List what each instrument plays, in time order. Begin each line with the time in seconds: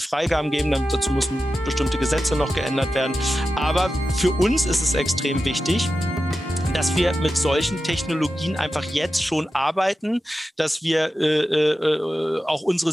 0.26 analog synth bass C2, ambient pad C3 D#3 G3 A#3 D#4, flugelhorn G4, synth texture C6, kick, shaker
0.58 analog synth bass C2, shaker
0.75 shaker
0.91 shaker
1.06 analog synth bass C2, high bongo
1.22 snare, shaker
1.39 analog synth bass C2, shaker
1.54 flugelhorn A4, kick, shaker
1.71 shaker
1.86 analog synth bass A#1, kick, high bongo, shaker
2.03 shaker
2.18 snare, shaker
2.34 shaker
2.50 analog synth bass F2, flugelhorn G4, kick, high bongo, shaker
2.66 shaker
2.82 analog synth bass C2, ambient pad D4, kick, shaker
3.14 analog synth bass C2, shaker
3.30 shaker
3.46 shaker
3.62 analog synth bass C2, high bongo
3.78 shaker
3.94 analog synth bass C2, shaker
4.09 kick, shaker
4.26 shaker
4.41 analog synth bass A#1, kick, high bongo, shaker
4.58 shaker
4.74 snare, shaker
4.90 shaker
5.05 analog synth bass F2, high bongo, shaker
5.22 shaker
5.35 analog synth bass F2, hollow-body jazz guitar D#3 F3 A3 C4, ambient pad F3 C4 D#4, flugelhorn F4, kick, shaker
5.39 hollow-body jazz guitar F4
5.69 analog synth bass F2, shaker
5.86 shaker
6.01 shaker
6.17 analog synth bass F2, high bongo
6.30 hollow-body jazz guitar D#3 F3 A3 C4, snare, shaker
6.35 hollow-body jazz guitar F4
6.49 analog synth bass F2, shaker
6.65 flugelhorn G4, kick, shaker
6.82 shaker
6.96 analog synth bass D#2, flugelhorn A4, kick, high bongo, shaker
7.13 shaker
7.29 snare, shaker
7.45 shaker
7.59 analog synth bass A2, flugelhorn A#4, kick, high bongo, shaker
7.77 shaker
7.90 analog synth bass F2, hollow-body jazz guitar D#3 F3 A3 C4, ambient pad F4, flugelhorn C5, kick, shaker
7.95 hollow-body jazz guitar F4
8.09 shaker
8.24 analog synth bass F2, shaker
8.41 shaker
8.57 shaker
8.72 analog synth bass F2, high bongo
8.87 hollow-body jazz guitar D#3 F3 A3 C4 F4, shaker
9.04 analog synth bass F2, shaker
9.20 kick, shaker
9.37 shaker
9.52 analog synth bass F2, kick, high bongo, shaker
9.68 shaker
9.84 snare, shaker
9.98 hollow-body jazz guitar D#3 F3 A3 C4 G4, shaker
10.15 analog synth bass F2, high bongo, shaker
10.32 analog synth bass C2, shaker